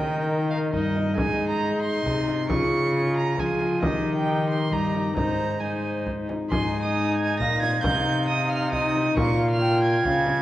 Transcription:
Already playing: cello D#3, harp D#3 A#3, viola D#4, recorder A#4, violin G5
0.29 harp A#3 D#4 D#5
0.50 violin F5
0.72 harp G2 A#3 D#4 D#5, cello G2, viola D#4, recorder A#4, violin D#5, frame drum
0.96 frame drum
1.15 harp G#2, cello G#2, viola D#4, recorder G#4, violin G#5, frame drum
1.49 violin A#5
1.61 harp G#3 D#4 D#5
1.82 violin C6
2.06 harp C3 G#3 D#4 D#5, cello C3, frame drum
2.28 frame drum
2.48 cello C#3, harp C#3, viola F4, recorder G#4, violin C#6, frame drum
2.94 harp G#3 F4 C#5
3.16 violin A#5
3.38 harp F3 G#3 F4 C#5, cello F3, viola F4, recorder G#4, violin G#5, frame drum
3.61 frame drum
3.82 harp D#3, cello D#3, viola D#4, recorder G4, violin D#5, frame drum
4.15 violin G5
4.27 harp D#4 A#4
4.49 violin C6
4.71 harp G2 D#4 A#4, cello G2, viola D#4, recorder G4, violin A#5, frame drum
4.94 frame drum
5.15 harp G#2, cello G#2, viola D#4, recorder C5, violin A#5, frame drum
5.60 harp G#3 D#4 C5, viola D#4, recorder C5, violin G#5
6.05 harp G#3 D#4 C5, frame drum
6.29 frame drum
6.47 cello G#2, harp G#2 G#3 D#4 C5, violin C6
6.51 viola D#4, recorder G#5, frame drum
6.83 violin D#6
7.16 violin G#6
7.39 harp A#2, cello A#2, recorder F5, violin A#6, frame drum
7.62 violin G#6, frame drum
7.81 harp C3 D#4 C5, cello C3, violin G6, frame drum
7.85 viola D#4
8.28 violin D#6
8.50 violin F6
8.70 harp D#4 C5, recorder D#5, violin D#6, frame drum
8.74 viola D#4
8.95 frame drum
9.12 harp A#2 A#3 F4 C#5
9.16 cello A#2, viola F4, recorder F5, violin C#6, frame drum
9.51 violin F6
9.61 recorder G5
9.83 violin G#6
10.05 harp C#3, cello C#3, recorder F5, frame drum
10.26 frame drum

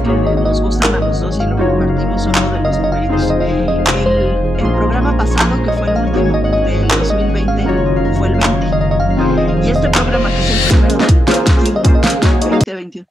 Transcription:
Already playing: ambient pad G#3, harp A#4 D#5, fm electric piano F5, downlifter
0.00 harp C#5
0.05 detuned saw bass G#1, ambient pad C#3 F#3 D#4, synth keys A#3 D#4 F#4 G#4 C#5, harp G#4
0.18 harp C#5
0.26 harp D#5, fm electric piano D#5
0.37 fm electric piano D#5, harp F#5
0.45 harp G#4, fm electric piano D#5
0.56 harp C#5
0.64 harp G#4
0.75 harp F#5
0.83 harp G#4, fm electric piano A#4, clap
0.94 fm electric piano A#4, harp C#5
1.02 fm electric piano D#5, harp D#5
1.13 harp F#5
1.21 harp G#4
1.32 harp C#5
1.40 harp G#4, fm electric piano F5
1.51 harp F#5
1.57 detuned saw bass F#1, ambient pad C#3, synth keys A#3 D#4 F4 F#4, harp A#4
1.61 synth keys C#5
1.70 harp C#5
1.78 harp D#5
1.89 harp F5
1.97 harp A#4
2.08 harp C#5
2.16 harp A#4
2.27 harp F5
2.35 harp A#4, clap
2.46 harp C#5
2.54 harp D#5
2.65 fm electric piano D#5, harp F5
2.73 harp A#4, fm electric piano D#5
2.84 harp C#5, fm electric piano D#5
2.92 harp A#4, fm electric piano F5
3.03 harp F5
3.09 detuned saw bass F1, ambient pad F3 G#3, synth keys C4 D#4 F4 G#4, harp G#4
3.13 synth keys C5
3.22 harp C5
3.30 fm electric piano D#5, harp D#5
3.40 fm electric piano D#5, harp F5
3.49 harp G#4
3.59 harp C5
3.68 harp G#4, fm electric piano D#5
3.78 harp F5
3.87 harp G#4, clap
3.98 harp C5
4.06 fm electric piano C5, harp D#5
4.17 harp F5
4.25 harp G#4
4.36 harp C5
4.44 harp G#4
4.54 harp F5
4.61 detuned saw bass A#1, synth keys A#3 C#4 F4 G#4, ambient pad A#3 C#4, harp G#4
4.65 synth keys C6
4.74 harp A#4
4.82 harp C5
4.93 harp C#5
5.01 harp G#4
5.12 harp A#4
5.20 harp G#4
5.31 harp C#5
5.39 harp G#4, clap
5.50 harp A#4
5.58 harp C5
5.68 harp C#5, fm electric piano D#5
5.77 harp G#4, fm electric piano D#5
5.87 harp A#4, fm electric piano D#5
5.96 harp G#4, fm electric piano F5
6.06 harp C#5
6.13 detuned saw bass G#1, ambient pad D#3 F#4, synth keys A#3 D#4 F#4 G#4, harp G#4
6.17 synth keys C#5
6.25 harp C#5
6.34 fm electric piano D#5, harp D#5
6.44 fm electric piano D#5, harp F#5
6.53 harp G#4, fm electric piano D#5
6.64 harp C#5
6.72 harp G#4
6.83 harp F#5
6.91 harp G#4, fm electric piano A#4, clap
7.01 fm electric piano A#4, harp C#5
7.10 harp D#5, fm electric piano D#5
7.20 harp F#5
7.29 harp G#4
7.39 harp C#5
7.48 harp G#4, fm electric piano F5
7.58 harp F#5
7.65 detuned saw bass F#1, ambient pad F#3 F5, synth keys A#3 D#4 F4 F#4, harp A#4
7.69 synth keys C#5
7.77 harp C#5
7.86 harp D#5
7.96 harp F5
8.05 harp A#4
8.15 harp C#5
8.24 harp A#4
8.34 harp F5
8.43 harp A#4, clap
8.53 harp C#5
8.62 harp D#5
8.72 fm electric piano D#5, harp F5
8.81 harp A#4, fm electric piano D#5
8.91 harp C#5, fm electric piano D#5
9.00 harp A#4, fm electric piano F5
9.10 harp F5
9.17 detuned saw bass F1, ambient pad G#3 C4 F4, synth keys C4 D#4 F4 G#4 C5, harp G#4
9.29 harp C5
9.38 fm electric piano D#5, harp D#5
9.48 fm electric piano D#5, harp F5
9.57 harp G#4
9.67 harp C5
9.76 harp G#4, fm electric piano D#5
9.86 harp F5
9.95 harp G#4, clap, reverse cymbal
10.05 harp C5
10.14 fm electric piano C5, harp D#5
10.24 harp F5
10.33 harp G#4
10.43 harp C5
10.52 harp G#4
10.62 harp F5
10.70 ambient pad C#3 A#3 G#4 C5, synth keys A#3 C#4 F4 G#4 C5, supersaw synth C#4 G#4 A#4 C5 F5, kick, snare, closed hi-hat, riser
10.90 closed hi-hat
10.99 synth keys A#3 C#4 F4 G#4 D#5, snare
11.09 kick, closed hi-hat
11.27 synth keys A#3 C#4 F4 G#4 C5, supersaw synth C#4 G#4 A#4 C5 F5, snare, closed hi-hat
11.31 closed hi-hat
11.34 closed hi-hat
11.47 kick, snare, closed hi-hat
11.56 synth keys A#3 C#4 F4 G#4 C5
11.66 closed hi-hat
11.76 fm electric piano D#5
11.84 synth keys A#3 C#4 F4 G#4 C5, supersaw synth C#4 G#4 A#4 C5 F5, kick, closed hi-hat
11.95 fm electric piano D#5
12.04 fm electric piano F5, snare, closed hi-hat
12.07 closed hi-hat
12.10 closed hi-hat
12.22 ambient pad D#3 G#3 C#4 F#4, synth keys A#3 D#4 F#4 G#4 C#5, supersaw synth D#4 F#4 G#4 C#5 G#5, kick, snare, closed hi-hat
12.42 fm electric piano D#5, closed hi-hat
12.51 synth keys A#3 D#4 F#4 G#4 F5, fm electric piano D#5
12.61 fm electric piano D#5

